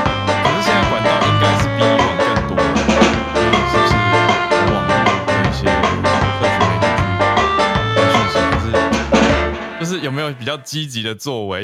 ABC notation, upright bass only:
X:1
M:4/4
L:1/8
Q:"Swing" 1/4=156
K:Dm
V:1 name="Upright bass" clef=bass
G,,,2 B,,, A,,, B,,,2 ^G,,,2 | A,,,2 E,,2 ^C,,2 C,,2 | D,,2 C,, B,,, A,,,2 =B,,,2 | C,,2 B,,, A,,, C,, D,, ^F,,,2 |
G,,,2 A,,, B,,, G,,,2 D,,2 | A,,,2 ^C,, D,, E,,2 C,,2 | D,, z6 z |]